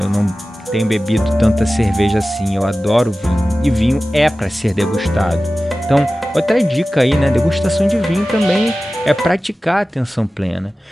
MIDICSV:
0, 0, Header, 1, 6, 480
1, 0, Start_track
1, 0, Tempo, 517241
1, 1085, Time_signature, 4, 2, 24, 8
1, 8665, End_track
2, 0, Start_track
2, 0, Title_t, "Soft synth lead"
2, 0, Program_c, 0, 80
2, 616, Note_on_c, 0, 71, 90
2, 745, Note_on_c, 0, 72, 95
2, 759, Note_off_c, 0, 71, 0
2, 1094, Note_on_c, 0, 74, 101
2, 1108, Note_off_c, 0, 72, 0
2, 1463, Note_on_c, 0, 77, 93
2, 1477, Note_off_c, 0, 74, 0
2, 1568, Note_off_c, 0, 77, 0
2, 1573, Note_on_c, 0, 79, 106
2, 1692, Note_off_c, 0, 79, 0
2, 1706, Note_on_c, 0, 79, 104
2, 2054, Note_on_c, 0, 77, 101
2, 2068, Note_off_c, 0, 79, 0
2, 2424, Note_on_c, 0, 72, 90
2, 2438, Note_off_c, 0, 77, 0
2, 2664, Note_on_c, 0, 74, 89
2, 2678, Note_off_c, 0, 72, 0
2, 2771, Note_on_c, 0, 72, 95
2, 2785, Note_off_c, 0, 74, 0
2, 4208, Note_off_c, 0, 72, 0
2, 4450, Note_on_c, 0, 69, 90
2, 4580, Note_on_c, 0, 72, 98
2, 4594, Note_off_c, 0, 69, 0
2, 4928, Note_on_c, 0, 74, 103
2, 4942, Note_off_c, 0, 72, 0
2, 5299, Note_on_c, 0, 77, 107
2, 5313, Note_off_c, 0, 74, 0
2, 5647, Note_on_c, 0, 79, 104
2, 5661, Note_off_c, 0, 77, 0
2, 5880, Note_off_c, 0, 79, 0
2, 5886, Note_on_c, 0, 74, 104
2, 8248, Note_off_c, 0, 74, 0
2, 8293, Note_on_c, 0, 71, 91
2, 8424, Note_on_c, 0, 72, 96
2, 8438, Note_off_c, 0, 71, 0
2, 8665, Note_off_c, 0, 72, 0
2, 8665, End_track
3, 0, Start_track
3, 0, Title_t, "Grand piano"
3, 0, Program_c, 1, 0
3, 0, Control_c, 1, 64, 127
3, 0, Note_on_c, 1, 40, 76
3, 0, Note_on_c, 1, 54, 56
3, 0, Note_on_c, 1, 55, 69
3, 0, Note_on_c, 1, 59, 71
3, 0, Note_on_c, 1, 62, 68
3, 0, Note_on_c, 1, 69, 80
3, 805, Note_off_c, 1, 40, 0
3, 812, Note_off_c, 1, 59, 0
3, 814, Note_off_c, 1, 62, 0
3, 817, Note_off_c, 1, 69, 0
3, 837, Note_off_c, 1, 55, 0
3, 1079, Note_on_c, 1, 57, 65
3, 1088, Note_on_c, 1, 60, 61
3, 1095, Note_on_c, 1, 62, 58
3, 1098, Control_c, 1, 64, 0
3, 1103, Note_on_c, 1, 65, 69
3, 1104, Note_off_c, 1, 54, 0
3, 1264, Control_c, 1, 64, 127
3, 2965, Note_off_c, 1, 57, 0
3, 2969, Note_off_c, 1, 60, 0
3, 2973, Note_off_c, 1, 62, 0
3, 2977, Note_off_c, 1, 65, 0
3, 2998, Note_on_c, 1, 57, 62
3, 3007, Note_on_c, 1, 60, 58
3, 3015, Note_on_c, 1, 64, 58
3, 3023, Note_on_c, 1, 65, 72
3, 4413, Note_off_c, 1, 57, 0
3, 4417, Note_off_c, 1, 60, 0
3, 4421, Note_off_c, 1, 64, 0
3, 4425, Note_off_c, 1, 65, 0
3, 4446, Note_on_c, 1, 57, 50
3, 4450, Note_on_c, 1, 60, 44
3, 4454, Note_on_c, 1, 64, 45
3, 4458, Note_on_c, 1, 67, 52
3, 4679, Note_on_c, 1, 55, 66
3, 4685, Note_off_c, 1, 57, 0
3, 4687, Note_on_c, 1, 59, 58
3, 4688, Note_off_c, 1, 60, 0
3, 4689, Note_off_c, 1, 64, 0
3, 4692, Note_off_c, 1, 67, 0
3, 4694, Note_on_c, 1, 62, 57
3, 4697, Control_c, 1, 64, 0
3, 4704, Note_on_c, 1, 66, 73
3, 4877, Control_c, 1, 64, 127
3, 6565, Note_off_c, 1, 55, 0
3, 6569, Note_off_c, 1, 59, 0
3, 6572, Note_off_c, 1, 62, 0
3, 6577, Note_off_c, 1, 66, 0
3, 6601, Note_on_c, 1, 55, 76
3, 6609, Note_on_c, 1, 59, 69
3, 6617, Note_on_c, 1, 62, 73
3, 6625, Note_on_c, 1, 66, 82
3, 7572, Note_on_c, 1, 74, 71
3, 7792, Note_off_c, 1, 74, 0
3, 7813, Note_on_c, 1, 78, 75
3, 8032, Note_off_c, 1, 78, 0
3, 8053, Note_on_c, 1, 79, 74
3, 8272, Note_off_c, 1, 79, 0
3, 8292, Note_on_c, 1, 81, 73
3, 8486, Note_off_c, 1, 55, 0
3, 8490, Note_off_c, 1, 59, 0
3, 8494, Note_off_c, 1, 62, 0
3, 8498, Note_off_c, 1, 66, 0
3, 8512, Note_off_c, 1, 81, 0
3, 8532, Note_on_c, 1, 83, 68
3, 8665, Note_off_c, 1, 83, 0
3, 8665, End_track
4, 0, Start_track
4, 0, Title_t, "Fingered electric bass"
4, 0, Program_c, 2, 33
4, 1086, Note_on_c, 2, 38, 80
4, 2968, Note_off_c, 2, 38, 0
4, 3006, Note_on_c, 2, 38, 80
4, 4652, Note_off_c, 2, 38, 0
4, 4687, Note_on_c, 2, 40, 81
4, 6569, Note_off_c, 2, 40, 0
4, 6605, Note_on_c, 2, 40, 81
4, 8488, Note_off_c, 2, 40, 0
4, 8665, End_track
5, 0, Start_track
5, 0, Title_t, "Noise sweep"
5, 0, Program_c, 3, 103
5, 6847, Note_on_c, 3, 60, 84
5, 8665, Note_off_c, 3, 60, 0
5, 8665, End_track
6, 0, Start_track
6, 0, Title_t, "Drums"
6, 14, Note_on_c, 9, 82, 47
6, 107, Note_off_c, 9, 82, 0
6, 127, Note_on_c, 9, 82, 74
6, 220, Note_off_c, 9, 82, 0
6, 257, Note_on_c, 9, 82, 41
6, 350, Note_off_c, 9, 82, 0
6, 363, Note_on_c, 9, 82, 83
6, 456, Note_off_c, 9, 82, 0
6, 500, Note_on_c, 9, 82, 46
6, 593, Note_off_c, 9, 82, 0
6, 610, Note_on_c, 9, 82, 78
6, 703, Note_off_c, 9, 82, 0
6, 739, Note_on_c, 9, 82, 58
6, 831, Note_off_c, 9, 82, 0
6, 852, Note_on_c, 9, 82, 86
6, 944, Note_off_c, 9, 82, 0
6, 983, Note_on_c, 9, 82, 57
6, 1076, Note_off_c, 9, 82, 0
6, 1086, Note_on_c, 9, 82, 74
6, 1179, Note_off_c, 9, 82, 0
6, 1215, Note_on_c, 9, 82, 52
6, 1307, Note_off_c, 9, 82, 0
6, 1328, Note_on_c, 9, 82, 77
6, 1421, Note_off_c, 9, 82, 0
6, 1457, Note_on_c, 9, 82, 54
6, 1549, Note_off_c, 9, 82, 0
6, 1562, Note_on_c, 9, 82, 66
6, 1655, Note_off_c, 9, 82, 0
6, 1700, Note_on_c, 9, 82, 57
6, 1792, Note_off_c, 9, 82, 0
6, 1800, Note_on_c, 9, 82, 92
6, 1893, Note_off_c, 9, 82, 0
6, 1935, Note_on_c, 9, 82, 50
6, 2028, Note_off_c, 9, 82, 0
6, 2047, Note_on_c, 9, 82, 79
6, 2140, Note_off_c, 9, 82, 0
6, 2178, Note_on_c, 9, 82, 44
6, 2271, Note_off_c, 9, 82, 0
6, 2285, Note_on_c, 9, 82, 87
6, 2377, Note_off_c, 9, 82, 0
6, 2421, Note_on_c, 9, 82, 50
6, 2513, Note_off_c, 9, 82, 0
6, 2531, Note_on_c, 9, 82, 78
6, 2624, Note_off_c, 9, 82, 0
6, 2660, Note_on_c, 9, 82, 55
6, 2753, Note_off_c, 9, 82, 0
6, 2773, Note_on_c, 9, 82, 86
6, 2866, Note_off_c, 9, 82, 0
6, 2904, Note_on_c, 9, 82, 55
6, 2997, Note_off_c, 9, 82, 0
6, 3008, Note_on_c, 9, 82, 72
6, 3100, Note_off_c, 9, 82, 0
6, 3137, Note_on_c, 9, 82, 52
6, 3230, Note_off_c, 9, 82, 0
6, 3250, Note_on_c, 9, 82, 77
6, 3343, Note_off_c, 9, 82, 0
6, 3379, Note_on_c, 9, 82, 57
6, 3472, Note_off_c, 9, 82, 0
6, 3484, Note_on_c, 9, 82, 65
6, 3577, Note_off_c, 9, 82, 0
6, 3622, Note_on_c, 9, 82, 56
6, 3715, Note_off_c, 9, 82, 0
6, 3722, Note_on_c, 9, 82, 93
6, 3815, Note_off_c, 9, 82, 0
6, 3857, Note_on_c, 9, 82, 51
6, 3950, Note_off_c, 9, 82, 0
6, 3970, Note_on_c, 9, 82, 74
6, 4063, Note_off_c, 9, 82, 0
6, 4100, Note_on_c, 9, 82, 42
6, 4193, Note_off_c, 9, 82, 0
6, 4207, Note_on_c, 9, 82, 87
6, 4300, Note_off_c, 9, 82, 0
6, 4344, Note_on_c, 9, 82, 48
6, 4436, Note_off_c, 9, 82, 0
6, 4453, Note_on_c, 9, 82, 82
6, 4546, Note_off_c, 9, 82, 0
6, 4581, Note_on_c, 9, 82, 55
6, 4674, Note_off_c, 9, 82, 0
6, 4693, Note_on_c, 9, 82, 89
6, 4786, Note_off_c, 9, 82, 0
6, 4825, Note_on_c, 9, 82, 55
6, 4918, Note_off_c, 9, 82, 0
6, 4927, Note_on_c, 9, 82, 68
6, 5020, Note_off_c, 9, 82, 0
6, 5056, Note_on_c, 9, 82, 50
6, 5148, Note_off_c, 9, 82, 0
6, 5168, Note_on_c, 9, 82, 80
6, 5261, Note_off_c, 9, 82, 0
6, 5297, Note_on_c, 9, 82, 56
6, 5301, Note_on_c, 9, 37, 76
6, 5390, Note_off_c, 9, 82, 0
6, 5394, Note_off_c, 9, 37, 0
6, 5403, Note_on_c, 9, 82, 68
6, 5496, Note_off_c, 9, 82, 0
6, 5540, Note_on_c, 9, 82, 58
6, 5541, Note_on_c, 9, 37, 93
6, 5633, Note_off_c, 9, 82, 0
6, 5634, Note_off_c, 9, 37, 0
6, 5640, Note_on_c, 9, 82, 90
6, 5733, Note_off_c, 9, 82, 0
6, 5774, Note_on_c, 9, 82, 50
6, 5777, Note_on_c, 9, 37, 83
6, 5867, Note_off_c, 9, 82, 0
6, 5870, Note_off_c, 9, 37, 0
6, 5887, Note_on_c, 9, 82, 76
6, 5980, Note_off_c, 9, 82, 0
6, 6017, Note_on_c, 9, 37, 87
6, 6018, Note_on_c, 9, 82, 44
6, 6110, Note_off_c, 9, 37, 0
6, 6110, Note_off_c, 9, 82, 0
6, 6124, Note_on_c, 9, 82, 82
6, 6217, Note_off_c, 9, 82, 0
6, 6260, Note_on_c, 9, 82, 48
6, 6353, Note_off_c, 9, 82, 0
6, 6369, Note_on_c, 9, 82, 83
6, 6462, Note_off_c, 9, 82, 0
6, 6498, Note_on_c, 9, 82, 55
6, 6591, Note_off_c, 9, 82, 0
6, 6605, Note_on_c, 9, 37, 98
6, 6611, Note_on_c, 9, 82, 85
6, 6698, Note_off_c, 9, 37, 0
6, 6704, Note_off_c, 9, 82, 0
6, 6743, Note_on_c, 9, 82, 53
6, 6836, Note_off_c, 9, 82, 0
6, 6846, Note_on_c, 9, 82, 73
6, 6939, Note_off_c, 9, 82, 0
6, 6976, Note_on_c, 9, 82, 49
6, 7069, Note_off_c, 9, 82, 0
6, 7088, Note_on_c, 9, 82, 82
6, 7181, Note_off_c, 9, 82, 0
6, 7218, Note_on_c, 9, 82, 57
6, 7311, Note_off_c, 9, 82, 0
6, 7323, Note_on_c, 9, 82, 66
6, 7416, Note_off_c, 9, 82, 0
6, 7460, Note_on_c, 9, 82, 55
6, 7461, Note_on_c, 9, 37, 94
6, 7553, Note_off_c, 9, 82, 0
6, 7554, Note_off_c, 9, 37, 0
6, 7561, Note_on_c, 9, 82, 90
6, 7653, Note_off_c, 9, 82, 0
6, 7695, Note_on_c, 9, 82, 50
6, 7698, Note_on_c, 9, 37, 83
6, 7788, Note_off_c, 9, 82, 0
6, 7791, Note_off_c, 9, 37, 0
6, 7807, Note_on_c, 9, 82, 73
6, 7900, Note_off_c, 9, 82, 0
6, 7937, Note_on_c, 9, 37, 85
6, 7937, Note_on_c, 9, 82, 42
6, 8030, Note_off_c, 9, 37, 0
6, 8030, Note_off_c, 9, 82, 0
6, 8044, Note_on_c, 9, 82, 84
6, 8137, Note_off_c, 9, 82, 0
6, 8182, Note_on_c, 9, 82, 48
6, 8274, Note_off_c, 9, 82, 0
6, 8289, Note_on_c, 9, 82, 80
6, 8382, Note_off_c, 9, 82, 0
6, 8418, Note_on_c, 9, 82, 56
6, 8510, Note_off_c, 9, 82, 0
6, 8524, Note_on_c, 9, 37, 101
6, 8530, Note_on_c, 9, 82, 87
6, 8617, Note_off_c, 9, 37, 0
6, 8623, Note_off_c, 9, 82, 0
6, 8665, End_track
0, 0, End_of_file